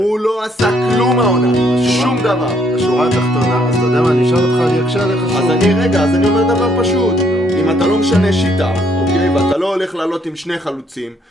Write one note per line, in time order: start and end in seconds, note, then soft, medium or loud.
0.59 3.10 B2 medium
0.59 1.22 F#4 medium
0.90 2.16 B3 medium
1.22 1.85 F#4 medium
1.54 2.47 D#4 medium
1.86 2.79 F#4 medium
2.17 3.40 B3 soft
2.48 4.03 D#4 soft
2.80 3.11 F#4 medium
3.11 5.62 B2 medium
3.11 3.73 F#4 medium
3.41 4.66 B3 medium
3.73 4.35 F#4 medium
4.05 4.97 D#4 soft
4.36 5.29 F#4 medium
4.67 5.69 B3 soft
4.98 5.69 D#4 soft
5.29 5.61 F#4 medium
5.61 8.11 F#2 medium
5.61 6.22 G#4 medium
5.93 7.16 C#4 medium
6.24 6.85 G#4 medium
6.55 7.49 F#4 soft
6.86 7.79 G#4 medium
7.17 8.42 C#4 soft
7.49 9.06 F#4 soft
7.81 8.11 G#4 medium
8.12 9.53 F#2 medium
8.12 8.74 G#4 medium
8.43 9.53 C#4 soft
8.75 9.37 G#4 medium
9.07 9.53 F#4 medium
9.38 9.53 G#4 medium